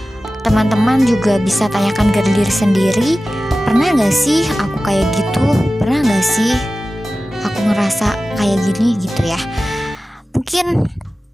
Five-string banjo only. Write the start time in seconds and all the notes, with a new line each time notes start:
0.25 A4
0.49 E4
0.75 G4
1.75 A4
2.01 E4
2.26 G4
3.26 A4
3.52 F#4
3.76 G4
4.77 A4
5.02 E4
5.27 F#4
6.29 G4
6.54 A4
7.05 G4
7.56 C5
8.06 A4
8.57 G4
9.08 C5
9.58 A4